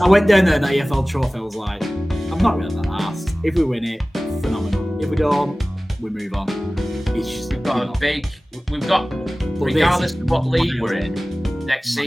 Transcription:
<<
  \new Staff \with { instrumentName = "Tine electric piano" } { \time 4/4 \key b \minor \tempo 4 = 103 <a d' e' fis' cis''>4. r4. <a d' e' fis' cis''>8 <a d' e' fis' cis''>8 | <a d' e' fis' cis''>4. r4. <a d' e' fis' d''>8 <a d' e' fis' a'>8 | <gis dis' e' fis' b'>4. r4. <gis dis' e' fis' gis'>8 <gis dis' e' fis' b'>8 | <a c' dis' fis' b'>4. r4. <a c' dis' fis' b'>8 <a c' dis' fis' c''>8 |
\key e \minor <g d' e' fis' b'>4. r4 <g d' e' fis' b'>4 <fis cis' dis' eis' ais'>8 | }
  \new Staff \with { instrumentName = "Fretless electric bass" } { \clef bass \time 4/4 \key b \minor e,8 e,8 e8 e,8 r4 r16 e,8 e,16 | e,8 e,8 e8 e,8 r4 r16 e,8 f,16 | fis,8 fis,8 fis8 fis,8 r4 r16 fis,8 cis,16 | b,,8 b,,8 b,8 b,,8 r4 r16 b,,8 b,,16 |
\key e \minor e,16 e,16 e,4. d,8 r8. e,16 dis,8 | }
  \new DrumStaff \with { instrumentName = "Drums" } \drummode { \time 4/4 <hh bd>8 hh16 bd16 <hh sn>8 <hh bd>16 sn16 <hh bd>8 hh16 bd16 <hh sn>8 <hho bd>16 sn16 | <hh bd>8 hh16 bd16 <hh sn>8 <hh bd>8 <hh bd>8 hh16 bd16 <hh sn>8 <hho bd>8 | <hh bd>8 hh16 bd16 <hh sn>8 <hh bd>16 sn16 <hh bd>8 hh16 bd16 <hh sn>8 <hho bd sn>16 sn16 | <hh bd>8 hh16 bd16 <hh sn>8 <hh bd>8 <hh bd>8 hh16 bd16 <hh sn>8 tommh16 sn16 |
<hh bd>16 hh16 hh16 <hh bd>16 <hh sn>16 hh16 <hh bd>16 hh16 <hh bd>8 hh16 <bd sn>16 <hh sn>16 hh16 <hh bd>16 hh16 | }
>>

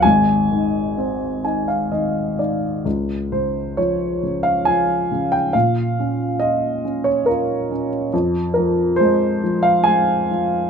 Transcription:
<<
  \new Staff \with { instrumentName = "Grand piano" } { \time 3/4 \key aes \lydian \tempo 4 = 68 << { aes''2~ aes''8 r8 | \key des \major r8 c''8 des''8. f''16 aes''8. g''16 | f''4 ees''8. des''16 bes'8. r16 | r8 bes'8 c''8. f''16 aes''4 | } \\ { r4. aes''16 f''16 ees''8 d''8 | r2. | r2. | r2. | } >> }
  \new Staff \with { instrumentName = "Grand piano" } { \clef bass \time 3/4 \key aes \lydian <aes,, aes,>8 ees8 c'8 ees'8 ees8 ees'8 | \key des \major des,8 des8 f8 des8 f8 des8 | bes,8 des'8 f'8 des'8 f'8 des'8 | f,8 f8 aes8 f8 aes8 f8 | }
>>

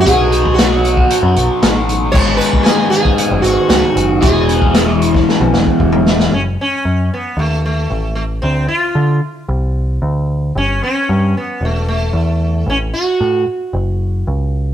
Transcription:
<<
  \new Staff \with { instrumentName = "Sitar" } { \time 4/4 \key fis \dorian \tempo 4 = 114 gis'4 fis'4. r4. | cis''8 b'8 gis'8 gis'4 fis'8 fis'4 | gis'2 r2 | cis'8 cis'4 b8 a8 a4 a8 |
c'8 f'4 r2 r8 | cis'8 cis'4 b8 a8 a4. | cis'8 fis'4 r2 r8 | }
  \new Staff \with { instrumentName = "Overdriven electric guitar" } { \time 4/4 \key fis \dorian <b, fis b dis' fis'>1 | <gis, dis gis b dis' gis'>1 | <e, e gis b e' gis'>1 | r1 |
r1 | r1 | r1 | }
  \new Staff \with { instrumentName = "Picked electric bass" } { \clef bass \time 4/4 \key fis \dorian b,,2 r16 fis,16 b,,16 r16 a,,4 | gis,,8 r4. r16 fis,,16 gis,,16 r16 cis,16 r16 fis,,8 | e,,2 r16 b,,16 e,,16 r16 e,,4 | fis,,8 r8 fis,8 r8 dis,4 a,,4 |
d,8 r8 d8 r8 c,4 d,4 | g,,8 r8 g,8 r8 e,,4 e,4 | a,,8 r8 a,8 r8 fis,,4 cis,4 | }
  \new DrumStaff \with { instrumentName = "Drums" } \drummode { \time 4/4 <hh bd>8 hh16 bd16 <hh sn>8 hh16 bd16 hh8 hh8 <hh sn>8 hh8 | <cymc bd>8 hh16 bd16 <hh sn>8 hh16 bd16 hh8 hh8 <hh sn>8 hh8 | <hh bd>8 hh16 bd16 <hh sn>8 hh16 <bd sn>16 sn16 tommh16 sn16 bd16 bd16 toml16 sn16 sn16 | r4 r4 r4 r4 |
r4 r4 r4 r4 | r4 r4 r4 r4 | r4 r4 r4 r4 | }
>>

